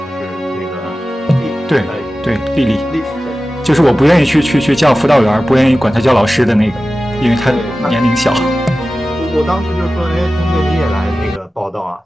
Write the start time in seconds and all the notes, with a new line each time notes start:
Already playing: F#2 C#4 F#4 C#5
0.25 C#4 F#4 C#5
0.84 F#2 A#3 A#4
1.41 C#4 F#4 C#5
1.98 C#2 C#4 C#5
2.55 B3 F4 C#5
3.10 C#2 B3 B4
3.66 B3 F4 C#5
4.24 F#1 A#3 F4 A#4 C#5
4.81 A#3 F4 C#5
5.39 F#1
5.96 A#3 F4 C#5
6.54 A#1 G#3 G#4
7.11 A#3 F4 D5
7.68 A#1 C4 C5
8.25 A#3 F4 D5
8.80 D#2 A#3 F#4 A#4 D#5
9.36 A#3 F#4 D#5
9.84 G#4
9.91 D#2 F#3 F#4
10.47 A#3 F#4 D#5
11.04 C2 G3 G4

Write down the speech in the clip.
还是那个丽？对呃，对，丽丽，丽丽。就是我不愿意去去去叫辅导员，不愿意管他叫老师的那个，因为他年龄小。我我当时就说，哎，同学你也来那个报道啊？